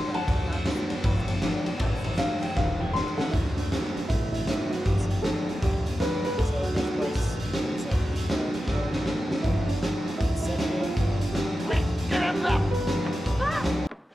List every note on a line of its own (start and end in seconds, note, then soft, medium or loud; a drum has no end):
0.00 0.12 A2 medium
0.00 0.14 A2 medium
0.00 0.14 E3 medium
0.00 0.12 F#3 medium
0.00 0.15 G3 medium
0.00 0.14 C#4 medium
0.00 0.12 E4 medium
0.00 0.14 C6 loud
0.12 0.27 A2 medium
0.12 0.27 F#3 medium
0.12 0.28 E4 medium
0.12 0.22 C#5 medium
0.12 0.22 E5 medium
0.12 0.22 F#5 medium
0.12 0.87 F#5 loud
0.12 0.89 A5 loud
0.12 muted upright bass stroke medium
0.12 ride medium
0.17 0.28 G3 soft
0.27 0.72 D2 loud
0.27 0.53 D3 medium
0.27 0.51 D3 loud
0.27 0.53 A3 medium
0.27 0.51 A3 loud
0.27 0.53 C4 medium
0.27 0.51 F#4 loud
0.27 0.42 D5 medium
0.27 0.42 F#5 medium
0.27 0.43 A5 loud
0.27 kick loud
0.27 ride medium
0.51 0.65 D3 medium
0.51 0.66 A3 medium
0.51 0.66 C4 medium
0.51 0.66 F#4 medium
0.51 0.60 D5 medium
0.51 0.60 F#5 medium
0.51 0.61 C6 medium
0.51 ride medium
0.56 0.65 A3 soft
0.66 0.90 D3 loud
0.66 0.89 D3 medium
0.66 0.91 A3 loud
0.66 0.89 B3 loud
0.66 0.90 C4 loud
0.66 0.89 F#4 loud
0.66 0.81 D5 loud
0.66 0.81 F#5 medium
0.66 0.81 C6 loud
0.66 snare loud
0.66 ride medium
0.89 1.03 D3 medium
0.89 1.04 B3 medium
0.89 1.05 C4 soft
0.89 1.04 F#4 medium
0.89 0.98 D5 loud
0.89 0.98 F#5 medium
0.89 0.99 A5 loud
0.89 muted upright bass stroke medium
0.89 ride medium
0.93 1.05 A3 soft
1.02 1.48 G1 loud
1.02 1.26 G2 medium
1.02 1.27 D3 medium
1.02 1.29 F3 medium
1.02 1.29 G3 medium
1.02 1.18 D5 loud
1.02 1.18 G5 loud
1.02 1.19 B5 loud
1.02 kick loud
1.02 ride medium
1.07 1.28 B3 medium
1.07 1.27 G4 medium
1.28 1.41 G2 medium
1.28 1.42 D3 medium
1.28 1.41 F3 medium
1.28 1.42 G3 medium
1.28 1.42 B3 medium
1.28 1.42 G4 medium
1.28 1.37 D5 medium
1.28 1.37 G5 medium
1.28 1.37 A5 loud
1.28 ride medium
1.42 1.67 G2 medium
1.42 1.64 G2 medium
1.42 1.67 D3 medium
1.42 1.65 E3 medium
1.42 1.67 F3 loud
1.42 1.67 G3 loud
1.42 1.66 B3 loud
1.42 1.65 G4 loud
1.42 1.57 D5 medium
1.42 1.57 G5 medium
1.42 1.57 D6 loud
1.42 snare loud
1.42 ride medium
1.66 1.79 G2 medium
1.66 1.79 E3 medium
1.66 1.80 F3 medium
1.66 1.80 G3 medium
1.66 1.81 B3 medium
1.66 1.80 G4 medium
1.66 1.76 D5 medium
1.66 1.76 G5 medium
1.66 1.76 D6 loud
1.66 muted upright bass stroke medium
1.66 ride medium
1.79 2.24 A1 loud
1.79 2.05 A2 loud
1.79 2.03 A2 medium
1.79 2.05 E3 loud
1.79 2.03 E3 medium
1.79 2.06 G3 medium
1.79 2.05 C#4 loud
1.79 2.03 G4 loud
1.79 1.95 C#5 loud
1.79 1.96 E5 loud
1.79 1.96 A5 loud
1.79 kick loud
1.79 ride medium
2.04 2.17 A2 medium
2.04 2.17 E3 loud
2.04 2.17 G3 medium
2.04 2.18 C#4 medium
2.04 2.18 G4 medium
2.04 2.13 C#5 loud
2.04 2.13 E5 medium
2.04 2.13 A5 loud
2.04 ride medium
2.17 2.43 A2 medium
2.17 2.41 A2 medium
2.17 2.43 E3 loud
2.17 2.41 F#3 loud
2.17 2.43 G3 loud
2.17 2.43 C#4 medium
2.17 2.41 G4 loud
2.17 2.33 C#5 medium
2.17 2.34 E5 medium
2.17 2.42 F5 loud
2.17 2.34 A5 medium
2.17 snare loud
2.17 ride medium
2.42 2.55 A2 medium
2.42 2.56 F#3 medium
2.42 2.56 G3 soft
2.42 2.57 C#4 soft
2.42 2.57 G4 soft
2.42 2.52 C#5 medium
2.42 2.52 E5 medium
2.42 2.56 G5 medium
2.42 2.52 A5 medium
2.42 muted upright bass stroke medium
2.42 ride medium
2.56 3.00 E1 medium
2.56 2.79 A2 medium
2.56 2.81 E3 medium
2.56 2.79 E3 loud
2.56 2.82 G3 medium
2.56 2.82 C#4 medium
2.56 2.80 G4 medium
2.56 2.71 C#5 loud
2.56 2.72 E5 medium
2.56 2.81 F5 medium
2.56 2.72 F#5 loud
2.56 kick loud
2.56 snare medium
2.80 2.94 A2 medium
2.80 2.94 E3 medium
2.80 2.95 C#4 soft
2.80 2.95 G4 medium
2.80 2.89 C#5 medium
2.80 2.89 E5 medium
2.80 2.94 G5 medium
2.80 2.89 A5 loud
2.85 2.95 G3 soft
2.93 3.19 A2 medium
2.93 3.17 A2 medium
2.93 3.20 E3 medium
2.93 3.17 F#3 loud
2.93 3.20 G3 medium
2.93 3.20 C#4 medium
2.93 3.18 G4 medium
2.93 3.09 C#5 medium
2.93 3.09 E5 medium
2.93 3.10 A5 medium
2.93 3.18 C6 loud
2.93 snare medium
3.17 3.32 A2 medium
3.17 3.32 F#3 medium
3.17 3.31 A4 medium
3.17 3.27 C#5 medium
3.17 3.28 E5 medium
3.17 3.32 F#5 loud
3.17 3.28 A5 medium
3.17 muted upright bass stroke medium
3.17 snare medium
3.23 3.34 G3 medium
3.31 3.77 D2 loud
3.31 3.56 D3 medium
3.31 3.58 D3 medium
3.31 3.56 A3 medium
3.31 3.58 A3 medium
3.31 3.37 E4 medium
3.31 kick loud
3.31 closed hi-hat medium
3.36 3.59 C4 medium
3.36 3.57 F#4 medium
3.56 3.70 D3 medium
3.56 3.70 A3 medium
3.56 3.72 C4 medium
3.56 3.93 D4 medium
3.56 3.72 F#4 medium
3.56 closed hi-hat medium
3.62 3.72 A3 soft
3.71 3.93 D3 medium
3.71 3.96 D3 medium
3.71 3.97 A3 medium
3.71 3.94 B3 loud
3.71 3.97 C4 medium
3.71 3.95 F#4 loud
3.71 snare medium
3.71 closed hi-hat medium
3.95 4.08 D3 medium
3.95 4.09 B3 medium
3.95 4.11 C4 soft
3.95 4.10 D4 medium
3.95 4.10 F#4 soft
3.95 muted upright bass stroke medium
3.95 closed hi-hat medium
4.00 4.10 A3 soft
4.08 4.54 A1 medium
4.08 4.32 D3 medium
4.08 4.34 D3 medium
4.08 4.32 A3 medium
4.08 4.35 A3 medium
4.08 4.31 E4 medium
4.08 kick loud
4.08 closed hi-hat loud
4.13 4.35 C4 medium
4.13 4.33 F#4 medium
4.32 4.46 D3 medium
4.32 4.47 A3 medium
4.32 4.73 E4 medium
4.32 4.48 F#4 medium
4.32 closed hi-hat medium
4.36 4.48 A3 soft
4.36 4.48 C4 medium
4.47 4.70 D3 medium
4.47 4.72 D3 medium
4.47 4.73 A3 medium
4.47 4.70 B3 medium
4.47 4.72 C4 medium
4.47 4.70 F#4 medium
4.47 snare loud
4.47 closed hi-hat medium
4.70 4.85 D3 medium
4.70 4.85 B3 medium
4.70 4.87 C4 soft
4.70 4.85 F#4 medium
4.70 4.86 F#4 medium
4.70 muted upright bass stroke medium
4.70 closed hi-hat medium
4.75 4.87 A3 soft
4.84 5.30 G1 loud
4.84 5.10 G2 medium
4.84 5.08 G2 medium
4.84 5.08 D3 loud
4.84 5.11 D3 medium
4.84 5.11 F3 medium
4.84 5.11 G3 medium
4.84 5.11 B3 medium
4.84 5.25 G4 medium
4.84 kick loud
4.84 closed hi-hat medium
4.89 5.09 G4 medium
5.10 5.23 G2 medium
5.10 5.23 D3 medium
5.10 5.24 F3 medium
5.10 5.25 G3 soft
5.10 5.25 B3 medium
5.10 5.24 G4 medium
5.10 closed hi-hat medium
5.22 5.49 G2 medium
5.22 5.46 G2 medium
5.22 5.49 D3 medium
5.22 5.47 E3 medium
5.22 5.49 F3 medium
5.22 5.50 G3 medium
5.22 5.48 B3 medium
5.22 5.63 A4 medium
5.22 snare loud
5.22 closed hi-hat medium
5.27 5.47 G4 medium
5.49 5.62 G2 medium
5.49 5.62 E3 medium
5.49 5.61 F3 soft
5.49 5.62 G3 soft
5.49 5.63 B3 medium
5.49 5.62 G4 soft
5.49 muted upright bass stroke medium
5.49 closed hi-hat medium
5.62 6.06 D2 medium
5.62 5.85 G2 medium
5.62 5.85 D3 medium
5.62 5.87 F3 medium
5.62 5.88 G3 medium
5.62 5.87 B3 medium
5.62 5.98 G4 loud
5.62 5.86 G4 medium
5.62 kick loud
5.62 closed hi-hat medium
5.86 5.99 G2 medium
5.86 6.00 D3 medium
5.86 6.01 G3 soft
5.86 6.01 B3 soft
5.86 6.01 G4 medium
5.86 closed hi-hat medium
5.91 6.00 F3 soft
6.00 6.25 G2 medium
6.00 6.23 G2 medium
6.00 6.25 D3 medium
6.00 6.23 E3 medium
6.00 6.26 F3 medium
6.00 6.26 G3 loud
6.00 6.25 B3 medium
6.00 6.24 G4 medium
6.00 6.23 B4 loud
6.00 snare loud
6.00 closed hi-hat medium
6.25 6.38 G2 medium
6.25 6.38 E3 medium
6.25 6.40 G3 soft
6.25 6.39 B3 medium
6.25 6.39 B4 loud
6.25 muted upright bass stroke medium
6.25 closed hi-hat medium
6.29 6.39 F3 soft
6.38 6.83 D2 loud
6.38 6.63 D3 medium
6.38 6.61 D3 medium
6.38 6.61 A3 loud
6.38 6.64 A3 medium
6.38 6.64 C4 medium
6.38 6.62 F#4 medium
6.38 6.64 A4 loud
6.38 kick loud
6.38 closed hi-hat medium
6.62 6.76 D3 medium
6.62 6.76 A3 medium
6.62 6.78 C4 medium
6.62 6.76 F#4 loud
6.62 6.77 F#4 medium
6.62 closed hi-hat medium
6.67 6.77 A3 medium
6.76 7.01 D3 medium
6.76 6.99 D3 medium
6.76 7.02 A3 medium
6.76 7.00 B3 medium
6.76 7.02 C4 medium
6.76 7.02 F#4 loud
6.76 7.01 F#4 loud
6.76 snare loud
6.76 closed hi-hat medium
7.01 7.14 D3 medium
7.01 7.14 B3 medium
7.01 7.17 C4 soft
7.01 7.16 F#4 medium
7.01 7.37 A4 loud
7.01 muted upright bass stroke medium
7.01 closed hi-hat medium
7.05 7.16 A3 soft
7.15 7.59 A1 medium
7.15 7.37 D3 medium
7.15 7.40 D3 medium
7.15 7.37 A3 medium
7.15 7.41 A3 medium
7.15 7.40 C4 medium
7.15 7.38 F#4 medium
7.15 kick loud
7.15 closed hi-hat medium
7.40 7.52 D3 medium
7.40 7.52 A3 medium
7.40 7.53 A3 soft
7.40 7.54 C4 soft
7.40 7.53 F#4 soft
7.40 closed hi-hat medium
7.53 7.78 D3 loud
7.53 7.75 D3 medium
7.53 7.78 A3 loud
7.53 7.76 B3 medium
7.53 7.78 C4 medium
7.53 7.76 F#4 loud
7.53 snare loud
7.53 closed hi-hat medium
7.78 7.91 D3 medium
7.78 7.91 B3 medium
7.78 7.92 C4 medium
7.78 7.91 F#4 medium
7.78 muted upright bass stroke medium
7.78 closed hi-hat medium
7.91 8.35 D2 loud
7.91 8.16 D3 loud
7.91 8.14 D3 medium
7.91 8.14 A3 medium
7.91 8.16 A3 medium
7.91 8.17 C4 loud
7.91 8.15 F#4 loud
7.91 kick loud
7.91 closed hi-hat medium
8.16 8.29 D3 medium
8.16 8.29 A3 medium
8.16 8.30 A3 medium
8.16 8.30 C4 medium
8.16 8.30 F#4 medium
8.16 closed hi-hat medium
8.30 8.54 D3 loud
8.30 8.52 D3 medium
8.30 8.55 A3 loud
8.30 8.52 B3 medium
8.30 8.55 C4 loud
8.30 8.54 F#4 loud
8.30 snare loud
8.30 closed hi-hat medium
8.54 8.67 D3 medium
8.54 8.67 B3 medium
8.54 8.69 C4 medium
8.54 8.68 F#4 medium
8.54 muted upright bass stroke medium
8.54 closed hi-hat medium
8.58 8.68 A3 soft
8.67 9.11 A1 medium
8.67 8.92 D3 medium
8.67 8.90 D3 medium
8.67 8.90 A3 medium
8.67 8.93 A3 medium
8.67 8.92 C4 medium
8.67 8.91 F#4 medium
8.67 kick loud
8.67 snare medium
8.92 9.04 D3 medium
8.92 9.05 A3 medium
8.92 9.05 A3 soft
8.92 9.06 C4 soft
8.92 9.06 F#4 medium
8.92 snare medium
9.05 9.28 D3 medium
9.05 9.30 D3 loud
9.05 9.31 A3 medium
9.05 9.28 B3 medium
9.05 9.31 C4 medium
9.05 9.28 F#4 medium
9.05 snare medium
9.30 9.42 D3 medium
9.30 9.45 A3 medium
9.30 9.43 B3 medium
9.30 9.45 C4 medium
9.30 9.44 F#4 medium
9.30 muted upright bass stroke medium
9.30 snare medium
9.43 9.88 G1 medium
9.43 9.68 G2 medium
9.43 9.66 G2 medium
9.43 9.68 D3 medium
9.43 9.66 D3 loud
9.43 9.69 F3 medium
9.43 9.69 G3 medium
9.43 9.67 B3 medium
9.43 9.69 E4 medium
9.43 9.66 G4 medium
9.43 kick loud
9.43 closed hi-hat medium
9.66 9.81 G2 medium
9.66 9.81 D3 medium
9.66 9.83 G3 medium
9.66 9.82 B3 medium
9.66 10.21 D4 loud
9.66 9.82 G4 medium
9.66 closed hi-hat medium
9.71 9.82 F3 soft
9.82 10.07 G2 medium
9.82 10.04 G2 medium
9.82 10.07 D3 medium
9.82 10.05 E3 medium
9.82 10.07 F3 medium
9.82 10.07 G3 medium
9.82 10.06 B3 medium
9.82 10.04 G4 loud
9.82 snare loud
9.82 closed hi-hat medium
10.06 10.19 G2 medium
10.06 10.19 E3 medium
10.06 10.19 F3 soft
10.06 10.20 G3 soft
10.06 10.21 B3 soft
10.06 10.20 G4 soft
10.06 muted upright bass stroke medium
10.06 closed hi-hat medium
10.18 10.64 D2 medium
10.18 10.42 G2 medium
10.18 10.43 D3 medium
10.18 10.45 F3 medium
10.18 10.45 G3 medium
10.18 10.41 E4 medium
10.18 kick loud
10.18 closed hi-hat medium
10.23 10.45 B3 medium
10.23 10.44 G4 medium
10.42 10.57 G2 medium
10.42 10.57 D3 medium
10.42 10.58 B3 soft
10.42 10.79 E4 loud
10.42 10.59 G4 medium
10.42 closed hi-hat medium
10.47 10.58 F3 soft
10.47 10.58 G3 soft
10.58 10.83 G2 medium
10.58 10.81 G2 medium
10.58 10.83 D3 medium
10.58 10.81 E3 medium
10.58 10.83 F3 medium
10.58 10.83 G3 medium
10.58 10.83 B3 medium
10.58 10.82 G4 medium
10.58 snare loud
10.58 closed hi-hat medium
10.81 10.95 G2 medium
10.81 10.96 E3 medium
10.81 10.97 B3 medium
10.81 11.35 F4 loud
10.81 10.97 G4 medium
10.81 muted upright bass stroke medium
10.81 closed hi-hat medium
10.86 10.96 F3 soft
10.86 10.96 G3 medium
10.96 11.41 G1 loud
10.96 11.21 G2 medium
10.96 11.19 G2 medium
10.96 11.19 D3 medium
10.96 11.21 D3 medium
10.96 11.22 F3 medium
10.96 11.22 G3 medium
10.96 11.20 B3 medium
10.96 11.19 G4 medium
10.96 kick loud
10.96 closed hi-hat medium
11.20 11.33 G2 medium
11.20 11.34 D3 medium
11.20 11.35 F3 soft
11.20 11.35 G3 medium
11.20 11.35 B3 medium
11.20 11.35 G4 medium
11.20 closed hi-hat medium
11.32 11.57 G2 medium
11.32 11.59 G2 medium
11.32 11.60 D3 loud
11.32 11.57 E3 medium
11.32 11.69 G4 medium
11.32 snare loud
11.32 closed hi-hat medium
11.36 11.60 F3 medium
11.36 11.60 G3 medium
11.36 11.59 B3 medium
11.36 11.58 G4 loud
11.59 11.71 G2 medium
11.59 11.71 E3 medium
11.59 11.71 F3 soft
11.59 11.73 G3 soft
11.59 11.73 B3 medium
11.59 11.73 G4 soft
11.59 muted upright bass stroke medium
11.59 closed hi-hat medium
11.69 11.95 G2 medium
11.69 11.97 F3 medium
11.69 12.36 A4 medium
11.73 12.17 D2 medium
11.73 11.95 D3 medium
11.73 11.98 G3 medium
11.73 11.97 B3 medium
11.73 11.96 G4 medium
11.73 kick loud
11.73 closed hi-hat medium
11.97 12.10 G2 medium
11.97 12.10 D3 medium
11.97 12.11 F3 soft
11.97 12.11 G3 soft
11.97 12.12 B3 soft
11.97 12.11 G4 medium
11.97 closed hi-hat medium
12.11 12.35 G2 medium
12.11 12.33 G2 medium
12.11 12.36 D3 medium
12.11 12.33 E3 medium
12.11 12.36 F3 medium
12.11 12.36 G3 medium
12.11 12.36 B3 medium
12.11 12.34 G4 medium
12.11 snare loud
12.11 closed hi-hat medium
12.33 12.48 G2 medium
12.33 12.48 E3 medium
12.33 12.50 B3 medium
12.33 12.45 G4 medium
12.33 12.49 G4 medium
12.33 muted upright bass stroke medium
12.33 closed hi-hat medium
12.38 12.49 F3 soft
12.38 12.49 G3 medium
12.46 12.93 G1 loud
12.46 12.74 G2 medium
12.46 12.71 G2 loud
12.46 12.74 D3 medium
12.46 12.72 D3 loud
12.46 12.74 F3 medium
12.46 12.73 G4 loud
12.46 12.64 D5 medium
12.46 12.64 G5 medium
12.46 12.64 B5 loud
12.46 kick loud
12.46 closed hi-hat medium
12.51 12.74 G3 medium
12.51 12.74 B3 medium
12.51 12.72 G4 medium
12.71 12.86 G2 medium
12.71 12.87 D3 medium
12.71 12.87 G4 medium
12.71 13.87 B4 loud
12.71 12.83 D5 medium
12.71 closed hi-hat medium
12.75 12.88 F3 soft
12.75 12.88 G3 medium
12.75 12.88 B3 medium
12.75 12.83 G5 medium
12.75 12.83 B5 medium
12.87 13.10 G2 medium
12.87 13.12 G2 medium
12.87 13.12 D3 medium
12.87 13.10 E3 medium
12.87 13.13 F3 medium
12.87 13.13 G3 medium
12.87 13.12 B3 loud
12.87 13.11 G4 loud
12.87 13.02 D5 medium
12.87 13.03 G5 medium
12.87 13.03 B5 medium
12.87 snare loud
12.87 closed hi-hat medium
13.12 13.24 G2 medium
13.12 13.25 E3 medium
13.12 13.25 G3 soft
13.12 13.26 B3 soft
13.12 13.26 G4 soft
13.12 13.20 D5 medium
13.12 13.20 G5 medium
13.12 13.21 D6 medium
13.12 muted upright bass stroke medium
13.12 closed hi-hat medium
13.16 13.24 F3 soft
13.25 13.47 B1 loud
13.25 13.48 G2 medium
13.25 13.48 D3 medium
13.25 13.50 F3 medium
13.25 13.51 G3 medium
13.25 13.50 B3 medium
13.25 13.48 G4 medium
13.25 13.41 D5 loud
13.25 13.41 G5 loud
13.25 13.41 B5 loud
13.25 kick loud
13.25 closed hi-hat medium
13.50 13.63 G2 medium
13.50 13.63 D3 medium
13.50 13.64 F3 medium
13.50 13.64 G3 medium
13.50 13.65 B3 medium
13.50 13.64 G4 medium
13.50 13.59 D5 medium
13.50 13.59 G5 medium
13.50 13.59 A5 loud
13.50 muted upright bass stroke medium
13.50 closed hi-hat medium
13.64 13.85 C2 medium
13.64 13.86 G2 medium
13.64 13.87 G2 medium
13.64 13.87 D3 medium
13.64 13.86 E3 medium
13.64 13.87 F3 medium
13.64 13.87 G3 medium
13.64 13.87 B3 medium
13.64 13.87 G4 loud
13.64 13.79 D5 medium
13.64 13.79 G5 medium
13.64 13.80 A5 loud
13.64 snare loud
13.64 closed hi-hat medium